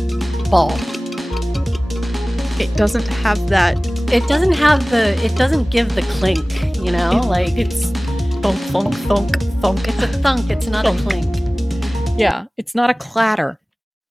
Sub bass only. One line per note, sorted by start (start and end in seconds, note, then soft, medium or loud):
0.00 0.79 C2 medium
1.31 1.63 A#1 medium
1.66 3.81 A#1 loud
3.84 4.66 C2 medium
4.93 5.03 D#2 soft
5.05 5.50 D#2 medium
5.53 7.68 A#1 loud
7.71 8.53 C2 medium
9.05 9.38 A#1 medium
9.40 11.55 A#1 loud
11.58 12.31 C2 medium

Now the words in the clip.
ball. It doesn't have that. It doesn't have the. It doesn't give the clink. You know, It- like It's thunk, thunk, thunk, thunk. it's a thunk. It's not Thunk. a clink. yeah, it's not a clatter.